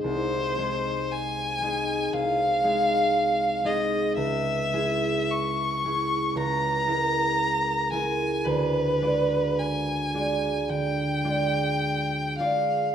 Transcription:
X:1
M:4/4
L:1/8
Q:1/4=56
K:Ab
V:1 name="Violin"
c2 a2 f3 e | _f2 d'2 b3 a | =B2 a2 g3 f |]
V:2 name="Harp"
[C,,A,EA] [A,EA]2 [A,EA] C,, [A,EA]2 [A,EA] | D,, [A,_FA]2 [A,FA] D,, [A,FB]2 [A,FB] | =D,, [A,F=d]2 [A,Fd] =D, [A,Fd]2 [A,Fd] |]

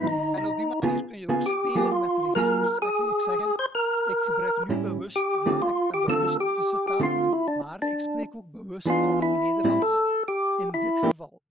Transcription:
X:1
M:4/4
L:1/8
Q:"Swing" 1/4=129
K:Ddor
V:1 name="Tonewheel organ"
^D D2 z3 G2 | ^E2 ^A2 ^G3 c | _B4 z2 G2 | F G A G2 G F E |
D D2 z3 F E- | E2 A2 G2 E2 |]
V:2 name="Hollow-body jazz guitar"
z3 [^C,B,F^G] z [C,B,^EG] z [^F,_B,EG] | z2 [^F,^A,^E^G] z4 z | z4 [A,,G,^CE] z2 [D,A,=CF] | z2 [D,A,CF] z3 [D,A,CF] z |
z6 [E,B,D^G]2 | z [A,,G,CE] z4 z [E,_B,DG] |]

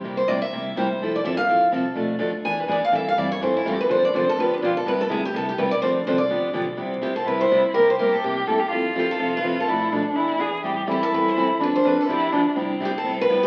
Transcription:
X:1
M:4/4
L:1/8
Q:"Swing" 1/4=249
K:C
V:1 name="Steel-string acoustic guitar"
G c d e3 c2- | c d e f3 A2- | A z3 ^g B d f | e f d _d c E G B |
c d c A B D F A | B A _A G =A G B d | c z c d3 z2 | z2 G A B c2 z |
_B c B A G2 z2 | z2 G A2 B2 A- | A3 z4 z | z2 G A B c2 z |
B c B A G2 z2 | z2 G A2 B2 G |]
V:2 name="Violin"
z8 | z8 | z8 | z8 |
z8 | z8 | z8 | C4 E4 |
G6 A G | F8 | E2 D2 E2 ^G2 | G2 E6 |
D4 E2 D2 | C6 B,2 |]
V:3 name="Steel-string acoustic guitar"
[C,G,_B,EG] z [C,G,B,EG] z [C,G,B,EG] z [C,G,B,EG] z | [F,CEA] z [F,CEA] z [F,CEA] z [F,CEA] z | [B,,F,A,DA] z [B,,F,A,DA] z [E,B,D^G] z [E,B,DG] z | [E,G,CEA] z [E,G,CEA] z [E,G,CEA] z [E,G,CEA] z |
[D,F,CDA] z [D,F,CDA] z [D,F,B,DG] z [D,F,B,DG] z | [C,G,B,EG] z [C,G,B,EG] z [C,G,B,EG] z [C,G,B,EG] z | [D,F,CDA] z [D,F,CDA] z [D,F,B,DG] z [D,F,B,DG] z | [C,G,B,EG] z [C,G,B,EG] z [C,G,B,EG] z [C,G,B,EG] z |
[C,G,_B,EG] z [C,G,B,EG] z [C,G,B,EG] z [C,G,B,EG] z | [F,CEA] z [F,CEA] z [F,CEA] z [F,CEA] z | [B,,F,A,DA] z [B,,F,A,DA] z [E,B,D^G] z [E,B,DG] z | [E,G,CEA] z [E,G,CEA] z [E,G,CEA] z [E,G,CEA] z |
[D,F,CDA] z [D,F,CDA] z [D,F,B,DG] z [D,F,B,DG] z | [C,G,B,EG] z [C,G,B,EG] z [C,G,B,EG] z [C,G,B,EG] z |]
V:4 name="Upright bass" clef=bass
C,,2 D,,2 E,, z C,,2 | F,,,2 G,,,2 A,,,2 C,,2 | B,,,2 D,,2 E,,2 ^G,, z | A,, z G,,2 F,,2 E,,2 |
D,,2 C,, z G,,,2 B,,,2 | C,,2 D,,2 C,,2 B,,,2 | D,,2 C,,2 G,,,2 B,,,2 | C,,4 G,,,4 |
C,,4 G,,,4 | F,,4 C,,4 | B,,,4 E,,4 | A,,,4 E,,4 |
D,,4 G,,,4 | C,,4 G,,,4 |]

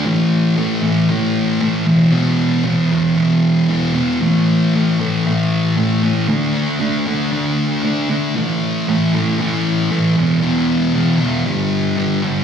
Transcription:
X:1
M:4/4
L:1/8
Q:1/4=116
K:Em
V:1 name="Distorted electric guitar" clef=bass
[A,,E,A,]2 [A,,E,A,] [A,,E,A,] [A,,E,A,]2 [A,,E,A,] [E,,B,,E,] | [E,,B,,E,]2 [E,,B,,E,] [E,,B,,E,] [E,,B,,E,]2 [E,,B,,E,] [E,,B,,E,] | [A,,E,A,]2 [A,,E,A,] [A,,E,A,] [A,,E,A,]2 [A,,E,A,] [A,,E,A,] | [D,A,D]2 [D,A,D] [D,A,D] [D,A,D]2 [D,A,D] [D,A,D] |
[A,,E,A,]2 [A,,E,A,] [A,,E,A,] [A,,E,A,]2 [A,,E,A,] [E,,B,,E,] | [E,,B,,E,]2 [E,,B,,E,] [E,,B,,E,] [G,,D,G,]2 [G,,D,G,] [G,,D,G,] |]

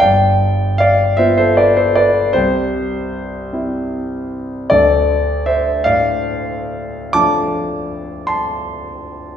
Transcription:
X:1
M:12/8
L:1/16
Q:3/8=51
K:Dm
V:1 name="Grand piano"
[dg]4 [df]2 [ce] [Ac] [=Bd] [Ac] [Bd]2 [Gc]6 z6 | [Ad]4 [ce]2 [df]6 [ad']6 [ac']6 |]
V:2 name="Grand piano"
G,,,6 [=B,F]6 C,,6 [CE]6 | D,,6 A,,6 [F,A,D]12 |]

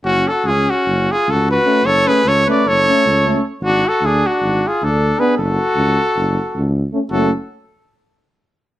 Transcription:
X:1
M:9/8
L:1/8
Q:3/8=103
K:F#m
V:1 name="Trumpet"
F A G F2 G A B2 | c B c d c4 z | F A G F2 G A2 B | A6- A z2 |
A z8 |]
V:2 name="Trumpet"
C F C C2 ^E F F2 | A G A B A4 z | D F D D2 ^E D2 G | F6- F z2 |
F z8 |]
V:3 name="Euphonium"
z8 C- | C C2 C2 C2 C2 | z8 D- | D z6 z C |
C z8 |]
V:4 name="Trombone"
z8 A,- | A, A,2 A,2 A,2 A,2 | z8 B,- | B, z6 z A, |
A, z8 |]
V:5 name="Tuba" clef=bass
F,,,2 C,,2 F,,,2 C,,3 | F,,,2 C,,2 F,,,2 C,,3 | G,,,2 D,,2 G,,,2 D,,3 | F,,,2 C,,2 F,,,2 C,,3 |
F,,, z8 |]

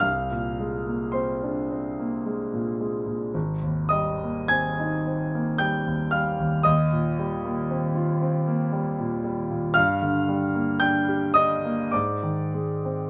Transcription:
X:1
M:3/4
L:1/16
Q:1/4=55
K:Ablyd
V:1 name="Grand piano"
[ff']4 [cc']6 z2 | z2 [ee']2 [aa']4 [gg']2 [ff']2 | [ee']8- [ee']2 z2 | [ff']4 [gg']2 [ee']2 [dd']4 |]
V:2 name="Grand piano" clef=bass
C,, B,, A, B, C D C B, A, B,, A, B,, | A,,, E,, G, B, C E C B, G, E,, G, E,, | E,, B,, G, B, C F C B, G, B,, G, B,, | G,, D, G, B, D G D B, A,, E, A, C |]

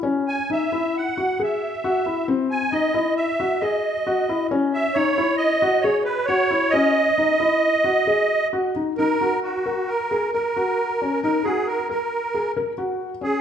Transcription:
X:1
M:5/4
L:1/8
Q:1/4=134
K:Ebphr
V:1 name="Accordion"
z a f2 g2 f4 | z a e2 f2 e4 | z =e d2 _e2 d =B d2 | e8 z2 |
B2 G2 B2 B4 | B A B B3 z3 A |]
V:2 name="Felt piano"
D2 E F2 G A2 G F | =C2 E F2 G A2 G F | D2 E =E2 ^F ^G2 F E | D2 E =E2 ^F ^G2 F _E |
E G2 B2 A B G2 D | E G2 B2 A B G2 D |]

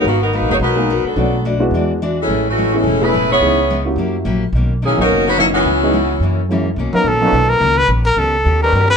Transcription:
X:1
M:4/4
L:1/8
Q:"Swing" 1/4=214
K:B
V:1 name="Trumpet"
z8 | z8 | z8 | z8 |
z8 | z8 | z A =A3 ^A2 B | z A =A3 ^A2 B |]
V:2 name="Trombone section"
z8 | z8 | z8 | z8 |
z8 | z8 | z3 [A,,CDB]3 z2 | z4 z [=G,CDB]3 |]
V:3 name="Saxophone section"
[D,A,B,F] [F,B,DA] [F,A,DB] [A,DFc] [F,DAB]3 [F,B,=D=A]- | [F,B,=D=A]2 z4 z [E,G,CA]- | [E,G,C=A] [E,=A,CF]2 [E,G,CA]2 [A,EGB]2 [B,EGc]- | [B,EGc]3 z4 z |
z2 [E,A,CG] [F,CDA]2 [F,CDB] [F,A,CE] [E,B,CF]- | [E,B,CF]6 z2 | z8 | z8 |]
V:4 name="Grand piano"
z3 [G,A,B,DF] z [G,A,B,DG] z2 | [=A,B,C=DF] z2 [G,B,DEF]3 z2 | z3 [=A,B,CEG] z [A,B,CEG] z2 | [E,B,CDG] z2 [A,CEF=G]3 z2 |
z3 [F,A,B,CD]3 [F,A,B,CD]2 | z [E,G,B,CD] z4 [F,G,A,CE] z | z [F,A,B,CD] z [F,A,B,CD] z4 | z8 |]
V:5 name="Steel-string acoustic guitar"
[G,B,FA] z [G,B,FA] z [G,B,FA] z [G,B,FA] z | [B,,=A,=DF] z [B,,A,DF] z [E,G,DF] z [E,G,DF] z | [=A,,G,CE] z [A,,G,CE] z [A,,G,CE] z [A,,G,CE] z | [C,G,B,E] z [C,G,B,E] z [F,A,E=G] z [F,A,EG] z |
[B,,D,A,C] z [B,,D,A,C] z [B,,D,A,C] z [B,,D,A,C] z | [C,G,B,E] z [C,G,B,E] z [F,,E,A,C] z [F,,E,A,C] z | [B,,D,A,C] z [B,,D,A,C] z [B,,D,A,C] z [B,,D,A,C] z | [D,B,C=G] z [D,B,CG] z [D,B,CG] z [D,B,CG] z |]
V:6 name="Upright bass" clef=bass
G,,,2- (3G,,, A,,, F,,, B,,,3 z | B,,,4 E,,4 | =A,,,4 E,,,4 | C,,4 F,,2 A,,,2 |
B,,,3 A,,, F,,,4 | C,,4 F,,4 | B,,, z A,,,2 B,,,2 C,,2 | A,,,2 C,,2 D,,2 =G,,2 |]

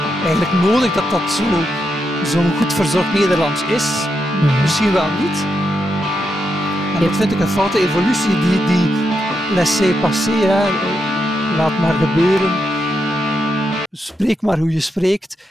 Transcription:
X:1
M:4/4
L:1/8
Q:1/4=156
K:Dmix
V:1 name="Overdriven electric guitar" clef=bass
[G,,D,G,] [G,,D,G,] [G,,D,G,] [G,,D,G,] [G,,D,G,] [G,,D,G,] [G,,D,G,] [G,,D,G,] | [D,A,D]6- [D,A,D] [D,A,D] | [D,A,D]6- [D,A,D] [D,A,D] | [G,,D,G,]6- [G,,D,G,] [G,,D,G,] |
[G,,D,G,]6- [G,,D,G,] [G,,D,G,] | [D,A,D]6- [D,A,D] [D,A,D] | [D,A,D]6- [D,A,D] [D,A,D] | [D,A,D]6- [D,A,D] [D,A,D] |
[D,A,D]6- [D,A,D] [D,A,D] |]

